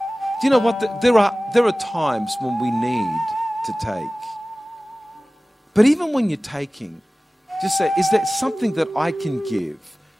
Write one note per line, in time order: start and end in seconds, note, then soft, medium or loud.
0.00 0.10 G5 medium
0.09 0.19 A5 medium
0.20 0.36 G5 medium
0.35 0.52 A5 medium
0.52 3.42 G3 medium
0.52 1.88 G5 medium
1.88 2.47 G5 medium
2.47 2.85 G#5 medium
2.85 5.18 A5 medium
7.50 7.62 F#5 loud
7.62 8.43 G5 loud
8.45 8.56 A4 soft
8.54 9.59 G4 medium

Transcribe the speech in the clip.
Do you know what? There are, there are times when we need to take. But even when you're taking, just say, is there something that I can give?